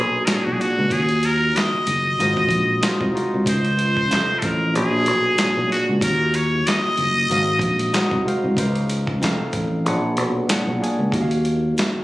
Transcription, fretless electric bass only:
0.00 0.25 B1 medium
0.28 muted fretless electric bass stroke soft
0.47 0.59 B1 medium
0.79 0.90 C#2 medium
0.91 1.51 D#2 medium
1.74 muted fretless electric bass stroke soft
1.87 2.16 F#1 medium
2.20 2.49 G#1 medium
2.49 2.79 A#1 medium
3.01 3.13 C2 medium
3.34 3.46 C2 medium
3.47 4.06 C#2 medium
4.11 4.27 F1 medium
4.30 muted fretless electric bass stroke soft
4.43 4.75 A1 medium
4.75 5.07 A#1 medium
5.07 5.36 B1 medium
5.40 muted fretless electric bass stroke soft
5.57 5.69 B1 medium
5.89 6.01 C#2 medium
6.02 6.62 D#2 medium
6.85 muted fretless electric bass stroke soft
6.98 7.27 F#1 medium
7.30 7.60 G#1 medium
7.60 7.90 A#1 medium
8.12 8.24 C2 medium
8.44 8.56 C2 medium
8.57 9.17 C#2 medium
9.22 9.38 F1 medium
9.40 muted fretless electric bass stroke soft
9.54 9.86 A1 medium
9.86 10.17 A#1 medium
10.17 10.46 B1 medium
10.49 muted fretless electric bass stroke soft
10.67 10.79 B1 medium
10.99 11.11 C#2 medium
11.13 11.72 D#2 medium
11.95 muted fretless electric bass stroke soft

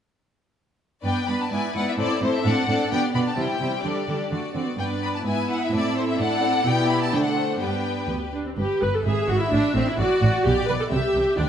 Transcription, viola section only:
1.03 1.27 B3 soft
1.03 1.27 D4 soft
1.28 1.50 B3 soft
1.28 1.51 D4 soft
1.51 1.73 B3 soft
1.51 1.73 E4 soft
1.74 1.98 B3 soft
1.74 1.96 E4 soft
1.98 2.20 C4 soft
1.98 2.20 E4 soft
2.21 2.43 C4 soft
2.21 2.44 E4 soft
2.44 2.67 C4 soft
2.44 2.67 D4 soft
2.68 2.91 C4 soft
2.68 2.89 D4 soft
2.90 3.13 B3 soft
2.90 3.12 D4 soft
3.14 3.37 B3 soft
3.14 3.37 D4 soft
3.37 3.59 G3 soft
3.37 3.59 E4 soft
3.60 3.83 G3 soft
3.60 3.84 E4 soft
3.84 4.07 G3 soft
3.84 4.07 D4 soft
4.08 4.31 G3 soft
4.08 4.31 D4 soft
4.31 4.39 A3 soft
4.54 4.67 C4 soft
4.67 4.77 B3 soft
4.78 5.22 B3 soft
4.78 5.22 D4 soft
5.25 5.72 B3 soft
5.25 6.63 E4 soft
5.72 6.19 C4 soft
6.19 6.42 D4 medium
6.42 6.66 C4 soft
6.65 7.12 B3 medium
6.65 7.12 E4 medium
7.13 7.61 A3 soft
7.13 7.59 D4 soft
7.60 8.04 B3 soft
7.60 8.04 D4 soft
8.09 8.17 B3 soft
8.34 8.46 D4 soft
8.46 8.51 C4 soft
8.58 8.80 G4 medium
8.81 8.93 B4 medium
8.93 9.05 A4 medium
9.05 9.28 G#4 medium
9.29 9.40 F#4 medium
9.40 9.52 E4 medium
9.51 9.74 D4 medium
9.75 9.86 C4 medium
9.87 9.98 E4 medium
9.99 10.44 F#4 medium
10.45 10.68 G4 medium
10.67 10.72 B4 medium
10.79 10.84 A4 medium
10.91 11.36 G4 medium
11.37 11.48 D4 medium

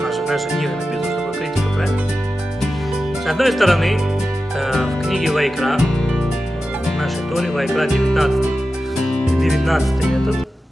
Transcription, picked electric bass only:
1.56 2.61 G1 medium
2.61 3.64 D2 medium
3.67 4.73 G1 loud
4.73 5.75 D2 medium
5.79 6.85 A#1 loud
6.85 7.87 F2 medium
7.90 8.96 C2 loud
8.96 9.25 G2 medium
9.27 9.47 E2 medium
9.49 9.77 D2 medium
9.80 10.00 C2 medium
10.02 10.44 C2 loud

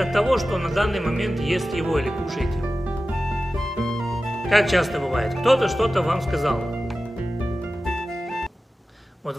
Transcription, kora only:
0.00 1.10 F3 medium
0.00 0.35 D5 medium
0.00 0.26 F5 medium
0.00 0.77 A5 medium
0.14 1.07 G5 medium
0.26 1.26 F5 medium
0.37 1.72 F4 medium
0.37 1.41 E5 medium
0.48 1.59 D5 medium
0.61 1.04 C5 medium
0.71 0.93 A#4 medium
0.82 1.11 A4 medium
0.94 1.16 A#4 medium
1.05 2.46 A#2 medium
1.05 2.24 C5 medium
1.16 1.56 A#4 medium
1.27 1.50 A4 medium
1.38 1.60 G4 medium
1.50 2.82 A4 medium
1.60 2.06 G4 medium
1.72 2.40 F3 medium
1.72 1.95 F4 medium
1.84 2.24 E4 medium
1.96 2.17 F4 medium
2.06 2.86 G4 medium
2.18 3.08 F4 medium
2.29 3.15 E4 medium
2.41 3.82 F3 medium
2.63 3.54 D5 medium
2.86 4.27 G4 medium
3.09 3.31 F4 medium
3.31 4.28 F4 medium
3.54 4.65 D5 medium
3.77 5.18 A#2 medium
4.00 4.89 F5 medium
4.22 4.96 E5 medium
4.44 5.12 F3 medium
4.67 5.36 D5 medium
4.90 5.90 F5 medium
5.14 6.54 F3 medium
5.36 6.27 D5 medium
5.59 7.00 G4 medium
5.81 6.03 F4 medium
6.04 7.01 F4 medium
6.28 7.38 D5 medium
6.49 7.90 A#2 medium
6.73 7.63 F5 medium
6.95 7.70 E5 medium
7.18 7.85 F3 medium
7.40 8.47 D5 medium
7.64 8.47 F5 medium
7.86 8.47 F3 medium
8.31 8.47 C5 medium

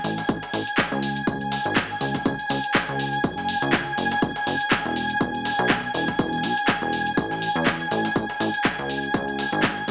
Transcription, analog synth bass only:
0.04 0.22 A1 medium
0.29 0.38 A1 medium
0.54 0.63 A1 medium
0.92 1.22 C#2 medium
1.27 1.58 C#2 loud
1.66 1.95 G#1 medium
2.01 2.18 C#2 medium
2.26 2.35 C#2 medium
2.50 2.59 C#2 medium
2.89 3.18 C#2 medium
3.24 3.55 F#1 loud
3.62 3.92 C#2 medium
3.98 4.15 F#1 medium
4.22 4.32 F#1 medium
4.47 4.56 F#1 medium
4.85 5.15 E1 medium
5.21 5.52 E1 loud
5.59 5.89 B1 medium
5.94 6.12 E1 medium
6.19 6.45 E1 medium
6.44 6.53 B1 loud
6.82 7.12 E1 loud
7.17 7.49 A1 loud
7.56 7.85 E2 medium
7.91 8.09 A1 medium
8.16 8.25 A1 medium
8.40 8.50 A1 medium
8.79 9.09 C#2 medium
9.14 9.45 C#2 loud
9.52 9.82 G#1 medium

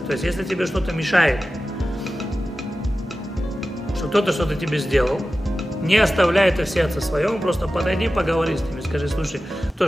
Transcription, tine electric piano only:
0.00 1.76 G#3 medium
0.00 1.76 B3 medium
0.00 1.76 C#4 medium
0.00 1.80 E4 medium
0.00 1.77 B4 medium
1.79 3.33 G#3 medium
1.79 3.34 A#3 medium
1.79 3.34 C#4 medium
1.79 3.34 F4 medium
1.79 3.34 A#4 medium
3.36 3.87 G#3 medium
3.36 3.89 A#3 medium
3.36 3.89 C#4 medium
3.36 3.88 F4 medium
3.36 3.44 C5 soft
3.44 3.92 C#5 medium
3.88 5.42 G#3 medium
3.88 5.42 C4 medium
3.88 5.43 D#4 medium
3.88 5.43 F4 medium
3.88 3.96 B4 medium
3.96 5.45 C5 medium
5.45 5.98 G#3 medium
5.45 5.98 C4 medium
5.45 5.97 D#4 medium
5.45 5.98 F4 medium
5.45 5.98 C5 medium
5.97 8.02 A#3 medium
5.97 8.02 C#4 medium
5.97 8.03 D#4 medium
5.97 8.03 F#4 medium
5.97 6.05 C5 medium
6.05 7.55 C#5 medium
7.68 7.80 F5 medium
7.68 7.80 A#5 medium
7.80 7.94 C#5 medium
7.80 7.93 F#5 medium
7.94 8.19 A#4 medium
7.94 8.19 D#5 medium
8.05 9.70 B3 medium
8.05 9.70 C#4 medium
8.05 9.70 E4 medium
8.05 9.70 G#4 medium
8.05 9.70 C#5 medium

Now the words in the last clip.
То есть, если тебе что-то мешает, что кто-то что-то тебе сделал, не оставляй это в сердце своем, просто подойди, поговори с ними, скажи, слушай, то,